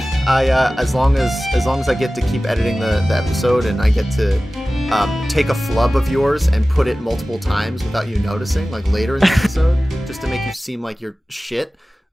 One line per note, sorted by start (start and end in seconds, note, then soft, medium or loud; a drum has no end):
0.00 0.10 D2 medium
0.00 0.16 A5 loud
0.11 0.45 C2 medium
0.11 0.23 D3 medium
0.11 0.23 F#3 medium
0.11 0.23 A3 medium
0.11 0.23 D4 medium
0.11 0.23 F#4 medium
0.11 0.70 F#5 medium
0.11 kick soft
0.11 hi-hat pedal medium
0.11 ride medium
0.46 0.80 D2 medium
0.46 0.68 D3 medium
0.46 0.68 F#3 medium
0.46 0.68 A3 medium
0.46 0.68 D4 medium
0.46 0.69 F#4 medium
0.46 kick soft
0.46 ride medium
0.68 1.13 F#3 medium
0.68 1.14 A3 medium
0.68 1.14 D4 medium
0.68 1.14 F#4 medium
0.68 1.14 A4 medium
0.81 1.15 C2 medium
0.81 0.93 D3 medium
0.81 0.93 F#3 medium
0.81 0.93 A3 medium
0.81 0.93 D4 medium
0.81 0.93 F#4 medium
0.81 kick soft
0.81 hi-hat pedal medium
0.81 ride medium
1.04 kick medium
1.04 ride medium
1.16 1.37 B1 medium
1.16 1.38 D3 medium
1.16 1.38 G3 medium
1.16 1.38 B3 medium
1.16 1.38 D4 medium
1.16 1.38 G4 medium
1.16 1.38 F5 loud
1.16 kick soft
1.16 ride medium
1.39 1.54 G5 loud
1.39 muted upright bass stroke soft
1.51 1.85 D2 loud
1.51 1.63 D3 medium
1.51 1.63 G3 medium
1.51 1.63 B3 medium
1.51 1.63 D4 medium
1.51 1.64 G4 medium
1.51 2.09 F5 loud
1.51 kick soft
1.51 hi-hat pedal medium
1.51 ride medium
1.74 ride soft
1.86 2.20 B2 medium
1.86 2.08 D3 medium
1.86 2.08 G3 medium
1.86 2.08 B3 medium
1.86 2.08 D4 medium
1.86 2.08 G4 medium
1.86 kick soft
1.86 ride medium
2.21 2.55 A2 medium
2.21 2.32 D3 medium
2.21 2.56 G3 medium
2.21 2.33 G3 medium
2.21 2.56 B3 medium
2.21 2.33 B3 medium
2.21 2.56 D4 medium
2.21 2.33 D4 medium
2.21 2.56 G4 medium
2.21 2.33 G4 medium
2.21 2.56 B4 medium
2.21 kick soft
2.21 hi-hat pedal medium
2.21 ride medium
2.44 ride medium
2.56 2.90 G2 medium
2.56 2.78 C3 medium
2.56 2.78 G3 medium
2.56 2.78 C4 medium
2.56 2.78 E4 medium
2.56 2.78 G4 medium
2.56 2.77 E5 medium
2.56 kick soft
2.56 ride medium
2.78 2.94 F#5 loud
2.90 3.24 F2 loud
2.90 3.02 C3 medium
2.90 3.03 G3 medium
2.90 3.03 C4 medium
2.90 3.03 E4 medium
2.90 3.03 G4 medium
2.90 3.49 G5 loud
2.90 hi-hat pedal medium
2.90 mid tom medium
3.02 mid tom medium
3.14 3.58 G3 medium
3.14 3.58 C4 medium
3.14 3.58 E4 medium
3.14 3.59 G4 medium
3.14 3.59 C5 medium
3.14 mid tom medium
3.26 3.60 E2 medium
3.26 3.47 C3 medium
3.26 3.48 G3 medium
3.26 3.48 C4 medium
3.26 3.48 E4 medium
3.26 3.48 G4 medium
3.26 snare medium
3.38 floor tom medium
3.49 floor tom loud
3.60 3.94 D2 medium
3.60 3.72 C3 medium
3.60 3.72 G3 medium
3.60 3.72 C4 medium
3.60 3.72 E4 medium
3.60 3.73 G4 medium
3.60 snare medium
3.60 hi-hat pedal medium
3.83 kick medium
3.83 crash medium
3.95 4.30 C2 medium
3.95 4.17 C3 medium
3.95 4.18 G3 medium
3.95 4.17 B3 medium
3.95 4.18 E4 medium
3.95 4.18 G4 medium
4.31 4.65 G1 medium
4.31 4.42 C3 medium
4.31 4.42 G3 medium
4.31 4.42 B3 medium
4.31 4.43 E4 medium
4.31 4.43 G4 medium
4.31 kick soft
4.31 hi-hat pedal soft
4.31 ride medium
4.53 4.65 C4 medium
4.53 ride medium
4.66 4.87 B1 medium
4.66 4.87 C3 medium
4.66 4.88 G3 medium
4.66 4.88 B3 medium
4.66 4.90 D4 medium
4.66 4.88 E4 medium
4.66 4.88 G4 medium
4.66 kick soft
4.88 5.33 B3 medium
4.88 5.33 C4 medium
4.88 5.24 E4 loud
4.88 5.33 E4 medium
4.88 5.33 G4 medium
4.88 5.33 B4 medium
4.88 muted upright bass stroke soft
5.00 5.35 C2 medium
5.00 5.12 C3 medium
5.00 5.12 G3 medium
5.00 5.12 B3 medium
5.00 5.12 E4 medium
5.00 5.12 G4 medium
5.00 kick soft
5.00 hi-hat pedal medium
5.00 ride medium
5.22 5.35 D4 medium
5.35 5.70 A1 medium
5.35 5.57 E3 medium
5.35 5.57 G3 medium
5.35 6.59 C#4 medium
5.35 5.57 C#4 medium
5.35 5.57 E4 medium
5.35 5.58 A4 medium
5.35 kick soft
5.35 ride medium
5.70 5.91 B1 medium
5.70 5.82 E3 medium
5.70 5.82 G3 medium
5.70 5.90 A3 medium
5.70 5.91 C#4 medium
5.70 5.82 C#4 medium
5.70 5.82 E4 medium
5.70 5.91 E4 medium
5.70 5.91 G4 medium
5.70 5.82 A4 medium
5.70 5.91 A4 medium
5.70 kick soft
5.70 hi-hat pedal medium
5.70 ride medium
5.93 muted upright bass stroke soft
5.93 kick soft
5.93 ride soft
6.06 6.39 A1 medium
6.06 6.27 E3 medium
6.06 6.27 G3 medium
6.06 6.27 C#4 medium
6.06 6.28 E4 medium
6.06 6.28 A4 medium
6.06 ride medium
6.40 6.74 C#2 medium
6.40 6.52 E3 medium
6.40 6.52 G3 medium
6.40 6.52 C#4 medium
6.40 6.52 E4 medium
6.40 6.52 A4 medium
6.40 kick soft
6.40 hi-hat pedal medium
6.40 ride medium
6.63 ride soft
6.75 7.09 D2 medium
6.75 6.97 D3 medium
6.75 6.96 A3 medium
6.75 6.97 A3 medium
6.75 6.95 C4 medium
6.75 6.98 C4 medium
6.75 6.96 D4 medium
6.75 6.96 F#4 medium
6.75 6.98 F#4 medium
6.75 6.96 A4 medium
6.75 6.98 A4 medium
6.75 kick soft
6.75 ride medium
7.10 7.44 G2 medium
7.10 7.21 D3 medium
7.10 7.22 A3 medium
7.10 7.22 C4 medium
7.10 7.22 F#4 medium
7.10 7.22 A4 medium
7.10 kick soft
7.10 hi-hat pedal medium
7.10 ride medium
7.33 ride soft
7.45 7.79 F#2 medium
7.45 7.67 D3 medium
7.45 7.65 A3 medium
7.45 7.67 A3 medium
7.45 7.65 C4 medium
7.45 7.67 C4 medium
7.45 7.66 D4 medium
7.45 7.67 F#4 medium
7.45 7.66 F#4 medium
7.45 7.67 A4 medium
7.45 7.66 C5 medium
7.45 kick soft
7.45 ride medium
7.80 8.14 A2 medium
7.80 7.91 D3 medium
7.80 7.92 A3 medium
7.80 7.92 C4 medium
7.80 7.92 F#4 medium
7.80 7.92 A4 medium
7.80 kick soft
7.80 hi-hat pedal medium
7.80 ride medium
8.03 ride soft
8.15 8.49 G2 medium
8.15 8.37 G3 medium
8.15 8.37 B3 medium
8.15 8.37 E4 medium
8.15 8.37 G4 medium
8.15 kick soft
8.15 ride medium
8.49 8.84 E2 medium
8.49 8.61 G3 medium
8.49 8.61 B3 medium
8.49 8.61 E4 medium
8.49 8.62 G4 medium
8.49 kick soft
8.49 hi-hat pedal medium
8.49 ride medium
8.73 ride soft
8.85 9.19 D2 medium
8.85 9.07 G3 medium
8.85 9.07 B3 medium
8.85 9.07 E4 medium
8.85 9.07 G4 medium
8.85 kick soft
8.85 ride medium
9.20 9.54 B1 medium
9.20 9.31 G3 medium
9.20 9.53 G3 medium
9.20 9.31 B3 medium
9.20 9.55 B3 medium
9.20 9.55 D4 medium
9.20 9.32 E4 medium
9.20 9.54 E4 medium
9.20 9.32 G4 medium
9.20 9.54 G4 medium
9.20 kick soft
9.20 hi-hat pedal medium
9.20 ride medium
9.43 ride soft
9.55 9.89 C2 medium
9.55 9.77 C3 medium
9.55 10.52 E3 medium
9.55 10.52 G3 medium
9.55 9.77 G3 medium
9.55 10.53 C4 medium
9.55 9.77 C4 medium
9.55 9.77 E4 medium
9.55 10.53 E4 medium
9.55 9.77 G4 medium
9.55 10.53 G4 medium
9.55 kick soft
9.55 ride medium
9.90 10.11 G1 medium
9.90 10.02 C3 medium
9.90 10.02 G3 medium
9.90 10.02 C4 medium
9.90 10.02 E4 medium
9.90 10.02 G4 medium
9.90 kick soft
9.90 hi-hat pedal medium
9.90 ride medium
10.07 10.14 D4 medium
10.13 10.27 E4 medium
10.13 muted upright bass stroke soft
10.13 ride soft
10.25 10.55 A1 medium
10.25 10.46 C3 medium
10.25 10.47 G3 medium
10.25 10.47 C4 medium
10.25 10.47 E4 medium
10.25 10.49 G4 loud
10.25 10.47 G4 medium
10.25 kick soft
10.25 ride medium
10.48 10.55 A4 loud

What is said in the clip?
I uh, as long as as long as I get to keep editing the the episode and I get to um, take a flub of yours and put it multiple times without you noticing, like later in the episode, just to make you seem like you're shit,